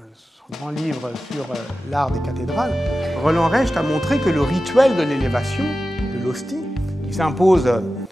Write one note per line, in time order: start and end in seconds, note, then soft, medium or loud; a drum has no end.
0.52 snare medium
0.76 snare medium
0.91 snare medium
1.14 snare medium
1.30 snare medium
1.54 snare medium
1.70 mid tom medium
1.93 mid tom medium
2.08 2.67 F1 medium
2.08 2.45 F3 medium
2.08 2.46 C4 medium
2.08 2.47 F4 medium
2.08 2.48 A4 medium
2.08 kick medium
2.47 2.85 F3 soft
2.47 2.86 C4 medium
2.47 2.86 F4 medium
2.47 2.87 A4 medium
2.47 3.23 D5 medium
2.71 3.22 F1 medium
2.86 3.10 F3 medium
2.86 3.10 C4 medium
2.86 3.10 F4 medium
2.86 3.08 A4 medium
2.86 kick medium
3.10 3.50 C4 soft
3.10 3.50 F4 soft
3.10 3.48 A4 soft
3.25 3.99 A1 medium
3.25 3.63 C5 medium
3.49 3.89 C4 soft
3.49 3.87 F4 soft
3.49 3.86 A4 soft
3.64 4.45 C5 medium
3.64 kick medium
3.87 4.03 C4 soft
3.87 4.04 F4 soft
3.87 4.03 A4 soft
4.03 5.16 G1 medium
4.03 4.41 F3 medium
4.03 4.42 C4 medium
4.03 4.42 F4 medium
4.03 4.43 A4 medium
4.42 4.80 F3 medium
4.42 4.81 C4 medium
4.42 4.82 F4 medium
4.42 5.23 A4 medium
4.42 4.83 A4 medium
4.42 kick medium
4.81 5.05 F3 medium
4.81 5.06 C4 medium
4.81 5.05 F4 medium
4.81 5.03 A4 medium
5.04 5.21 C4 soft
5.04 5.21 F4 soft
5.04 5.21 A4 soft
5.20 6.73 G1 medium
5.20 5.60 G2 medium
5.20 5.60 D3 medium
5.20 5.58 G3 medium
5.20 5.59 A#3 medium
5.20 5.60 D4 medium
5.20 6.38 G4 medium
5.20 5.60 G4 medium
5.20 kick medium
5.59 5.98 G3 medium
5.59 5.98 A#3 medium
5.59 5.99 D4 medium
5.59 5.99 G4 medium
5.98 6.22 G2 medium
5.98 6.22 D3 medium
5.98 6.22 G3 medium
5.98 6.22 A#3 medium
5.98 6.21 D4 medium
5.98 6.20 G4 medium
5.98 kick loud
6.21 6.62 G3 soft
6.21 6.61 A#3 soft
6.21 6.60 D4 soft
6.21 6.59 G4 soft
6.60 7.00 G3 soft
6.60 7.00 A#3 soft
6.60 6.99 D4 medium
6.60 6.98 G4 medium
6.76 8.06 G1 medium
6.76 kick medium
6.99 7.13 G3 soft
6.99 7.14 A#3 soft
6.99 7.14 D4 medium
6.99 7.15 G4 soft
7.14 7.54 G3 medium
7.14 7.54 A#3 medium
7.14 7.54 D4 medium
7.14 7.55 G4 medium
7.54 7.94 G2 medium
7.54 7.94 D3 medium
7.54 7.92 G3 medium
7.54 7.93 A#3 medium
7.54 7.94 D4 medium
7.54 7.95 G4 medium
7.54 kick medium
7.93 8.06 G3 medium
7.93 8.06 A#3 medium
7.93 8.06 D4 medium
7.93 8.06 G4 medium